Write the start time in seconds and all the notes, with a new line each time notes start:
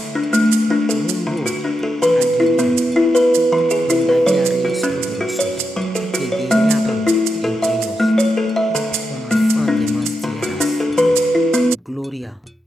Already playing: D3 A4
0.15 D4
0.33 A3, maracas
0.52 maracas
0.70 D4
0.89 A4, maracas
1.09 maracas
1.27 D3
1.46 F#4, maracas
1.64 D4
1.83 A4
2.02 E3 B4, maracas
2.22 maracas
2.40 E4
2.59 B3, maracas
2.77 maracas
2.96 E4
3.15 B4, maracas
3.34 maracas
3.52 E3
3.71 G#4, maracas
3.90 E4, maracas
4.09 B4
4.26 F#3 C#5, maracas
4.46 maracas
4.65 F#4
4.83 C#4, maracas
5.03 maracas
5.21 F#4
5.39 C#5, maracas
5.59 maracas
5.77 F#3
5.95 A4, maracas
6.14 F#4, maracas
6.32 C#5
6.51 A3 E5, maracas
6.70 maracas
6.88 A4
7.07 E4, maracas
7.26 maracas
7.44 A4
7.62 E5, maracas
7.82 maracas
8.00 A3
8.18 C#5, maracas
8.37 A4
8.56 E5
8.75 D3 A4, maracas
8.94 maracas
9.31 A3, maracas
9.50 maracas
9.68 D4
9.87 maracas
10.06 maracas
10.24 D3
10.42 F#4, maracas
10.60 D4, maracas
10.80 A4
10.98 E3 B4, maracas
11.16 maracas
11.35 E4
11.54 B3, maracas
11.72 maracas